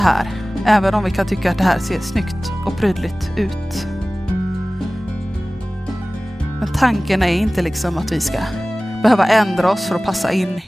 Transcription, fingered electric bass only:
\new Staff \with { instrumentName = "Fingered electric bass" } { \clef bass \time 4/4 \key a \dorian \tempo 4 = 113 a,,4. a,,4 a,,4. | e,,4. e,,8 e,,4. e,,8 | fis,,4. fis,,4 fis,,4. | d,4. d,8 d,4. g,,8 |
r1 | }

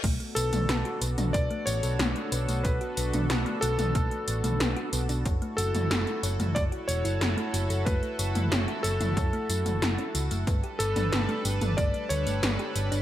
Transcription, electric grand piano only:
\new Staff \with { instrumentName = "Electric grand piano" } { \time 4/4 \key b \minor \tempo 4 = 92 r8 a'4 r8 d''8 cis''4. | b'4 r8 a'2 r8 | r8 a'4 r8 d''8 cis''4. | b'4 r8 a'2 r8 |
r8 a'4 r8 d''8 cis''4. | }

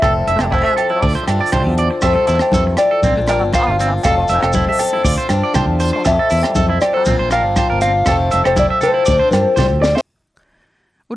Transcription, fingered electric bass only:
\new Staff \with { instrumentName = "Fingered electric bass" } { \clef bass \time 4/4 \key f \major \tempo 4 = 119 f,,8 f,,16 f,,8 r8. d,16 r16 g,16 r16 c,16 e,8 r16 | f,16 r16 e,16 r16 f,8 r8 bes,,16 bes,,8 g,,16 r16 g,,8. | f,,8 f,,16 f,,8 r8. d,16 r16 g,16 r16 c,16 e,8 r16 | f,16 r16 e,16 r16 f,8 r8 bes,,16 bes,,8 g,,16 r16 g,,8. |
f,,8 f,,16 f,,8 r8. d,16 r16 g,16 r16 c,16 d,8 r16 | }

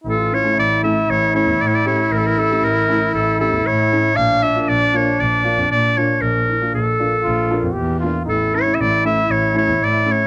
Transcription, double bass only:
\new Staff \with { instrumentName = "Double bass" } { \clef bass \time 4/4 \tempo 4 = 117 a,,8 r8 a,,4 a,,8. e,16 a,4 | a,,8 r8 a,,4 a,,8. e,16 a,4 | bes,,8 r8 bes,,4 bes,,8. f,16 bes,4 | bes,,8 r8 bes,,4 bes,,8. f,16 e,4 |
a,,8 r8 a,,4 a,,8. e,16 a,4 | }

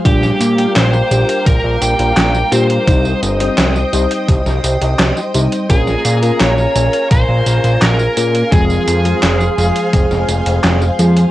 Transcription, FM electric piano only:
\new Staff \with { instrumentName = "FM electric piano" } { \time 4/4 \key bes \dorian \tempo 4 = 85 <g bes d' f' g'>8. <g bes d' f' g'>8. <g bes d' f' g'>2 <g bes d' f' g'>8 | <g c' ees' g' c''>8. <g c' ees' g' c''>8. <g c' ees' g' c''>2 <g c' ees' g' c''>8 | <bes des' f' aes' bes'>8. <bes des' f' aes' bes'>8. <bes des' f' aes' bes'>2 <bes des' f' aes' bes'>8 | <f aes c' f' aes'>8. <f aes c' f' aes'>8. <f aes c' f' aes'>2 <f aes c' f' aes'>8 | }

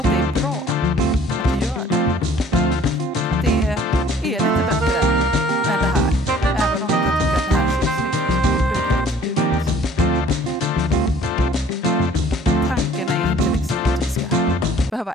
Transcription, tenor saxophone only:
\new Staff \with { instrumentName = "Tenor saxophone" } { \time 4/4 \key d \phrygian \tempo 4 = 97 r1 | r2. \tuplet 3/2 { a4 bes8~ } | bes4. r8 c'16 d'16 ees'8 ees'4 | c'8 c'2 r4. |
r1 | r1 | }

